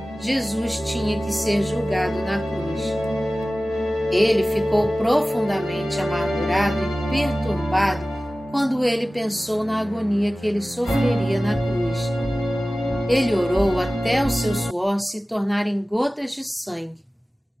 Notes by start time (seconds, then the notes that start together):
0.08 D2 A3 E4 C#5 E5 A5
0.77 G4
1.43 A4
2.11 G4
2.78 A4
5.47 D2 A3 D4 G4 D5 F5 A5
6.82 F4
7.51 E4
8.19 F2
10.87 A#1 A#2 F3 C#4 F4 C#5 F5, taiko
11.20 A#3
11.54 A#3, taiko
11.88 A#3
12.21 A#2, taiko
12.55 A#2
12.89 A#2, taiko
13.24 A#3
13.56 A#2, taiko
13.90 A#3
14.23 A#3, taiko
14.57 A#3